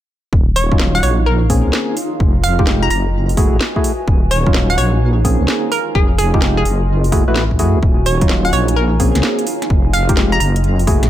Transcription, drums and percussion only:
0.33 kick loud
0.56 open hi-hat loud
0.72 kick loud
0.79 snare loud
0.95 open hi-hat medium
1.03 open hi-hat loud
1.50 kick medium
1.50 open hi-hat loud
1.73 snare loud
1.97 open hi-hat loud
2.20 kick loud
2.44 open hi-hat loud
2.59 kick loud
2.67 snare loud
2.90 open hi-hat loud
3.29 open hi-hat medium
3.37 kick loud
3.37 open hi-hat loud
3.61 snare loud
3.76 kick medium
3.84 open hi-hat loud
4.08 kick loud
4.31 open hi-hat loud
4.46 kick loud
4.54 snare loud
4.70 open hi-hat medium
4.78 open hi-hat medium
5.25 kick medium
5.25 open hi-hat loud
5.48 snare loud
5.72 open hi-hat medium
5.95 kick loud
6.18 open hi-hat loud
6.34 kick loud
6.42 snare loud
6.65 open hi-hat medium
7.04 open hi-hat medium
7.12 kick loud
7.12 open hi-hat medium
7.36 snare loud
7.51 kick medium
7.59 open hi-hat medium
7.83 kick loud
8.06 open hi-hat loud
8.21 kick loud
8.21 closed hi-hat medium
8.29 snare loud
8.45 open hi-hat medium
8.53 open hi-hat medium
8.68 closed hi-hat medium
9.00 kick medium
9.00 open hi-hat medium
9.15 snare soft
9.15 closed hi-hat medium
9.23 snare loud
9.39 closed hi-hat soft
9.47 open hi-hat loud
9.62 snare soft
9.62 closed hi-hat medium
9.70 kick loud
9.93 open hi-hat loud
10.09 kick loud
10.09 closed hi-hat medium
10.17 snare loud
10.40 open hi-hat loud
10.56 closed hi-hat medium
10.64 closed hi-hat soft
10.79 open hi-hat medium
10.87 kick medium
10.87 open hi-hat loud
11.03 snare soft
11.03 closed hi-hat medium

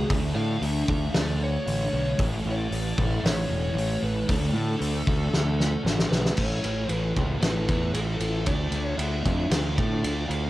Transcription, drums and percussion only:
0.10 kick loud
0.10 open hi-hat medium
0.62 open hi-hat medium
0.88 kick medium
1.14 snare loud
1.14 open hi-hat medium
1.67 open hi-hat medium
2.19 kick loud
2.19 open hi-hat medium
2.72 open hi-hat medium
2.98 kick medium
3.25 snare loud
3.25 open hi-hat medium
3.78 open hi-hat medium
4.29 kick loud
4.29 open hi-hat medium
4.81 open hi-hat medium
5.07 kick medium
5.34 snare medium
5.60 snare medium
5.86 snare medium
5.99 snare medium
6.12 snare loud
6.25 snare loud
6.37 kick medium
6.37 crash medium
6.64 ride medium
6.89 ride medium
7.16 kick medium
7.16 ride medium
7.42 snare loud
7.42 ride medium
7.68 kick medium
7.68 ride medium
7.94 ride medium
8.20 ride medium
8.46 kick medium
8.46 ride medium
8.72 ride medium
8.99 ride medium
9.25 kick medium
9.25 ride medium
9.51 snare loud
9.51 ride loud
9.78 kick medium
9.78 ride medium
10.04 ride medium
10.31 ride medium

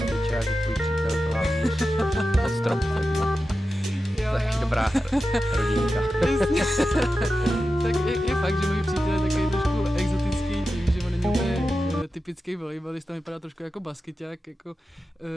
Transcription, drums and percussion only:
0.07 kick soft
0.07 ride medium
0.29 ride soft
0.41 hi-hat pedal soft
0.41 ride medium
0.63 ride soft
0.75 kick soft
0.75 ride medium
0.97 ride soft
1.09 hi-hat pedal soft
1.09 ride medium
1.31 ride soft
1.44 kick soft
1.44 ride medium
1.66 ride soft
1.78 hi-hat pedal medium
1.78 ride medium
1.99 ride soft
2.12 kick soft
2.12 ride medium
2.34 kick medium
2.34 ride medium
2.47 hi-hat pedal medium
2.68 ride soft
2.82 kick soft
2.82 ride medium
3.02 ride soft
3.15 hi-hat pedal medium
3.15 ride medium
3.36 ride soft
3.49 kick soft
3.49 ride medium
3.71 ride soft
3.84 hi-hat pedal medium
3.84 ride medium
4.05 ride soft
4.18 kick soft
4.18 ride medium
4.40 ride soft
4.52 hi-hat pedal soft
4.52 ride medium
4.74 ride soft
4.87 kick soft
4.87 ride medium
5.08 ride soft
5.20 hi-hat pedal medium
5.20 ride medium
5.41 ride soft
5.54 kick soft
5.54 ride medium
5.76 snare soft
5.76 ride soft
5.88 hi-hat pedal medium
5.88 ride medium
6.10 ride soft
6.23 kick soft
6.23 ride medium
6.43 ride soft
6.56 hi-hat pedal soft
6.56 ride medium
6.78 ride soft
6.91 kick soft
6.91 ride medium
7.12 ride soft
7.25 hi-hat pedal medium
7.25 ride medium
7.46 snare medium
7.46 ride medium
7.80 ride soft
7.94 hi-hat pedal medium
7.94 ride medium
8.15 ride soft
8.27 kick soft
8.27 ride medium
8.49 ride soft
8.62 hi-hat pedal medium
8.62 ride medium
8.84 ride soft
8.96 kick soft
8.96 ride medium
9.18 ride soft
9.30 hi-hat pedal medium
9.30 ride medium
9.52 ride soft
9.65 kick soft
9.65 ride medium
9.86 ride soft
9.98 hi-hat pedal medium
9.98 ride medium
10.19 ride soft
10.32 kick soft
10.32 ride medium
10.53 ride soft
10.66 snare soft
10.66 hi-hat pedal medium
10.66 ride medium
10.87 kick medium
10.87 ride soft
11.00 kick soft
11.00 ride medium
11.22 ride soft
11.34 kick soft
11.34 snare medium
11.34 hi-hat pedal medium
11.34 ride medium
11.56 ride soft
11.68 kick soft
11.68 ride medium
11.90 ride soft

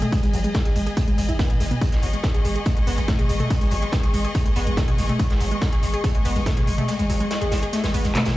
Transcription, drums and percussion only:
0.02 closed hi-hat medium
0.02 mid tom medium
0.12 kick loud
0.12 closed hi-hat medium
0.23 closed hi-hat soft
0.34 closed hi-hat medium
0.34 open hi-hat loud
0.44 closed hi-hat medium
0.54 kick loud
0.54 snare loud
0.54 closed hi-hat medium
0.65 closed hi-hat medium
0.76 closed hi-hat medium
0.76 open hi-hat loud
0.86 closed hi-hat soft
0.86 closed hi-hat medium
0.97 kick loud
0.97 closed hi-hat medium
1.08 closed hi-hat soft
1.18 closed hi-hat medium
1.18 open hi-hat loud
1.29 closed hi-hat medium
1.39 kick loud
1.39 snare loud
1.39 closed hi-hat medium
1.39 mid tom medium
1.50 closed hi-hat medium
1.50 mid tom medium
1.60 snare soft
1.60 closed hi-hat medium
1.60 open hi-hat loud
1.71 closed hi-hat soft
1.71 mid tom medium
1.81 kick loud
1.81 closed hi-hat medium
1.92 snare soft
1.92 closed hi-hat soft
2.03 closed hi-hat medium
2.03 open hi-hat loud
2.13 closed hi-hat medium
2.23 kick loud
2.23 snare loud
2.23 closed hi-hat medium
2.34 closed hi-hat soft
2.45 closed hi-hat medium
2.45 open hi-hat loud
2.56 closed hi-hat medium
2.66 kick loud
2.66 closed hi-hat medium
2.77 closed hi-hat soft
2.87 closed hi-hat medium
2.87 open hi-hat loud
2.98 closed hi-hat soft
2.98 closed hi-hat medium
3.08 kick loud
3.08 snare loud
3.08 closed hi-hat medium
3.08 mid tom medium
3.19 closed hi-hat medium
3.19 mid tom medium
3.29 closed hi-hat medium
3.29 open hi-hat loud
3.40 closed hi-hat soft
3.40 mid tom medium
3.50 kick loud
3.50 closed hi-hat medium
3.61 closed hi-hat soft
3.71 closed hi-hat medium
3.71 open hi-hat loud
3.82 closed hi-hat medium
3.92 kick loud
3.92 snare loud
3.92 closed hi-hat medium
4.03 closed hi-hat soft
4.14 closed hi-hat medium
4.14 open hi-hat loud
4.24 closed hi-hat soft
4.35 kick loud
4.35 closed hi-hat medium
4.46 closed hi-hat soft
4.56 closed hi-hat medium
4.56 open hi-hat loud
4.67 closed hi-hat medium
4.77 kick loud
4.77 snare loud
4.77 closed hi-hat medium
4.77 mid tom medium
4.88 closed hi-hat medium
4.88 mid tom medium
4.98 snare soft
4.98 closed hi-hat medium
4.98 open hi-hat loud
5.09 closed hi-hat soft
5.09 mid tom medium
5.19 kick loud
5.19 closed hi-hat loud
5.19 closed hi-hat medium
5.30 snare soft
5.30 closed hi-hat medium
5.40 closed hi-hat medium
5.40 open hi-hat loud
5.51 closed hi-hat medium
5.61 kick loud
5.61 snare loud
5.61 closed hi-hat medium
5.72 closed hi-hat medium
5.83 closed hi-hat medium
5.83 open hi-hat loud
5.94 closed hi-hat medium
6.04 kick loud
6.04 closed hi-hat medium
6.04 closed hi-hat loud
6.15 closed hi-hat medium
6.25 closed hi-hat medium
6.25 open hi-hat loud
6.36 closed hi-hat soft
6.46 kick loud
6.46 snare loud
6.46 closed hi-hat medium
6.46 mid tom loud
6.57 closed hi-hat medium
6.57 mid tom medium
6.67 closed hi-hat medium
6.67 open hi-hat medium
6.78 closed hi-hat soft
6.78 mid tom medium
6.88 closed hi-hat medium
6.88 closed hi-hat loud
6.99 closed hi-hat medium
6.99 closed hi-hat soft
7.10 closed hi-hat medium
7.10 open hi-hat loud
7.20 closed hi-hat medium
7.31 snare loud
7.31 closed hi-hat medium
7.31 closed hi-hat loud
7.41 closed hi-hat medium
7.51 snare loud
7.51 closed hi-hat medium
7.51 open hi-hat loud
7.63 closed hi-hat medium
7.73 snare soft
7.73 closed hi-hat loud
7.73 closed hi-hat medium
7.84 snare loud
7.84 closed hi-hat medium
7.94 open hi-hat loud
8.04 snare soft
8.04 closed hi-hat medium
8.15 snare loud
8.15 clap loud
8.15 closed hi-hat medium
8.15 mid tom medium
8.25 snare loud
8.25 closed hi-hat medium
8.25 mid tom medium

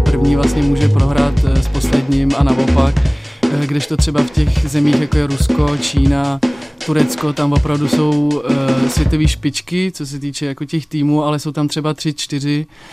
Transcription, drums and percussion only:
0.06 kick loud
0.06 closed hi-hat medium
0.24 closed hi-hat medium
0.43 snare loud
0.43 closed hi-hat medium
0.52 snare medium
0.52 closed hi-hat soft
0.62 closed hi-hat medium
0.81 closed hi-hat medium
0.90 closed hi-hat soft
0.99 kick medium
0.99 closed hi-hat medium
1.09 closed hi-hat soft
1.18 snare loud
1.18 closed hi-hat medium
1.37 kick medium
1.37 closed hi-hat medium
1.47 kick medium
1.56 kick loud
1.56 closed hi-hat medium
1.65 snare medium
1.74 closed hi-hat medium
1.84 snare soft
1.93 snare loud
1.93 closed hi-hat medium
2.12 closed hi-hat medium
2.30 closed hi-hat medium
2.41 kick medium
2.49 snare medium
2.49 closed hi-hat medium
2.59 snare loud
2.59 snare soft
2.59 closed hi-hat medium
2.67 snare loud
2.67 closed hi-hat medium
2.78 snare soft
2.78 snare loud
2.78 closed hi-hat medium
2.87 closed hi-hat medium
2.96 kick medium
2.96 snare loud
2.96 closed hi-hat medium
3.05 kick loud
3.05 closed hi-hat medium
3.24 closed hi-hat medium
3.43 snare loud
3.43 closed hi-hat medium
3.53 snare medium
3.53 closed hi-hat soft
3.62 closed hi-hat medium
3.80 closed hi-hat medium
3.91 closed hi-hat soft
3.99 kick medium
3.99 closed hi-hat medium
4.09 closed hi-hat soft
4.18 snare loud
4.18 closed hi-hat medium
4.37 kick medium
4.37 closed hi-hat medium
4.47 kick loud
4.55 kick loud
4.55 closed hi-hat medium
4.65 snare medium
4.74 closed hi-hat medium
4.84 snare soft
4.93 snare loud
4.93 closed hi-hat medium
5.12 kick medium
5.12 closed hi-hat medium
5.30 closed hi-hat medium
5.40 kick medium
5.49 snare loud
5.49 closed hi-hat medium
5.59 kick medium
5.59 snare soft
5.68 snare loud
5.68 closed hi-hat medium
5.68 open hi-hat medium
5.78 snare soft
5.87 closed hi-hat medium
5.97 kick medium
6.05 kick loud
6.05 closed hi-hat medium
6.24 closed hi-hat medium
6.43 snare loud
6.43 closed hi-hat medium
6.53 snare soft
6.53 closed hi-hat soft
6.62 closed hi-hat medium
6.81 closed hi-hat medium
6.90 closed hi-hat soft
6.99 snare loud
6.99 closed hi-hat medium
7.09 snare medium
7.09 closed hi-hat soft
7.18 snare loud
7.18 closed hi-hat medium
7.37 closed hi-hat medium
7.56 kick loud
7.56 closed hi-hat medium
7.65 snare medium
7.75 closed hi-hat medium
7.84 snare soft
7.93 snare loud
7.93 closed hi-hat medium
8.12 closed hi-hat medium
8.31 closed hi-hat medium
8.49 snare medium
8.49 closed hi-hat medium
8.59 snare soft
8.68 snare loud
8.68 closed hi-hat medium
8.77 snare medium
8.77 snare soft
8.77 closed hi-hat medium
8.82 snare medium
8.82 closed hi-hat medium
8.87 snare medium
8.87 closed hi-hat medium
8.92 snare medium
8.92 closed hi-hat medium
8.97 kick medium
8.97 snare loud
8.97 closed hi-hat medium
9.06 kick loud
9.25 kick loud

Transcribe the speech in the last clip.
první vlastně může prohrát eh, s posledním a naopak, když to třeba v těch zemích, jako je Rusko, Čína, Turecko, tam opravdu jsou světové špičky, co se týče jako těch týmů, ale jsou tam třeba tři, čtyři